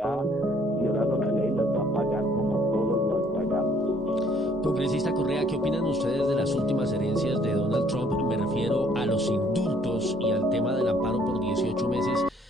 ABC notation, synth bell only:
X:1
M:4/4
L:1/16
Q:1/4=156
K:C#m
V:1 name="Synth bell"
[cc']4 [dd']4 z2 [cc']2 [dd']4 | [cc']2 [bb']2 [aa']3 [bb'] z2 [cc']2 [bb']2 [cc']2 | [cc']4 [dd']4 z2 [cc']2 [dd']4 | [cc']2 [bb']2 [aa']3 [bb'] z2 [cc']2 [bb']2 [cc']2 |
[cc']4 [dd']4 z2 [cc']2 [dd']4 | [cc']2 [bb']2 [aa']3 [bb'] z2 [cc']2 [bb']2 [cc']2 | [cc']4 [dd']4 z2 [cc']2 [dd']4 | [cc']2 [bb']2 [aa']3 [bb'] z2 [cc']2 [bb']2 [cc']2 |]